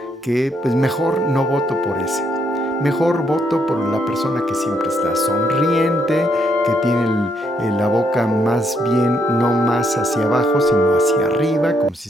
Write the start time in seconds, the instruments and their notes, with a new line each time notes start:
Already playing: bassoon A2, french horn F4, oboe A5, flute C6
0.50 bassoon F2, french horn A4, oboe F5, flute A5
1.68 french horn F4
1.91 bassoon A2, clarinet C4, french horn G4
2.84 french horn F4
3.27 bassoon G2, clarinet E4, french horn E4, oboe E5, flute A#5
3.76 clarinet C4, flute C6
4.26 clarinet D4, flute D6
4.73 clarinet E4, french horn C5, flute E6
5.63 french horn A#4
5.87 french horn C5
6.08 bassoon A2, clarinet F4, french horn D5, oboe F5, flute C6
7.43 bassoon C3, french horn C5, flute A5
8.32 french horn A4
8.76 bassoon D3, clarinet G4, french horn G4, oboe G5, flute E6
9.21 clarinet F4
9.66 clarinet E4
10.13 clarinet D4, french horn A4, oboe F5, flute D6
10.61 clarinet F4
11.07 clarinet E4
11.53 bassoon A#2, clarinet D4, french horn D5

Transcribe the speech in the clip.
que pues mejor no voto por ese. Mejor voto por la persona que siempre está sonriente, que tiene la boca más bien no más hacia abajo, sino hacia arriba, como si